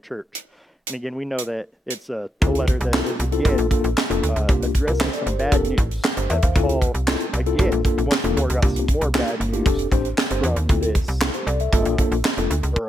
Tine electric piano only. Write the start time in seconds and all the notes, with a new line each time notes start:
2.41 C4 E4 F4 A4
2.93 C4 E4 F4 A4
3.32 C4 E4 F4 A4
3.45 A#3 D4 F4 A4
3.71 A#3 D4 F4 A4
4.09 A#3 D4 F4 A4
4.48 A#3 D4 F4 G4
4.87 F4 A#4
5.01 G4 C5
5.14 A4 D5
5.26 G4 C5
5.40 F4 A#4
5.52 C4 D4 G4 A4
6.17 G4 C5
6.30 A4 E5
6.43 C5 F5
6.55 C4 E4 F4 A4
7.07 C4 E4 F4 A4
7.46 C4 E4 F4 A4
7.59 A#3 D4 F4 A4
7.85 A#3 D4 F4 A4
8.23 A#3 D4 F4 A4
8.62 A#3 D4 F4 G4
9.14 A#3 D4 F4 G4
9.53 A#3 D4 F4 G4
9.65 C4 D4 G4 A4
9.92 C4 D4 G4 C5
10.31 C4 D4 G4 C5
10.69 C4 E4 F4 A4
11.21 E4 A4
11.34 G4 C5
11.47 A4 D5
11.61 A4 E5
11.73 A#3 D4 F4 A4
11.99 A#3 D4 F4 A4
12.38 A#3 D4 F4 A4